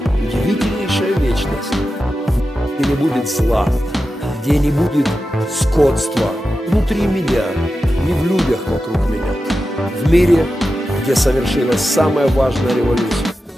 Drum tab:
SD |----o-------o---|----o-------o---|----o-------o---|----o-------o---|
BD |o-------o-------|o-------o-o-----|o-------o-------|o-------o-------|

SD |----o-------o---|----o---o-oo-ooo|
BD |o-------o-------|o-------o-------|